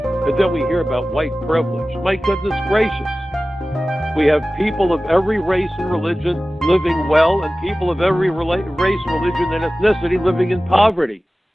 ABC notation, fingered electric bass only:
X:1
M:4/4
L:1/16
Q:1/4=110
K:Bbmix
V:1 name="Fingered electric bass" clef=bass
B,,,2 B,,,3 B,,,3 B,,,3 B,,2 _C,,3 | C,,2 C,,3 C,,3 C,,3 C,2 E,,3 | A,,,2 A,,,3 A,,,3 A,,,3 A,,2 D,,3 | E,,2 E,,3 E,,3 E,,3 E,2 _C,,3 |
B,,,2 B,,,3 B,,,3 B,,,3 B,,2 F,,3 |]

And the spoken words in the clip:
And then we hear about white privilege. My goodness gracious. We have people of every race and religion living well, and people of every race, religion, and ethnicity living in poverty.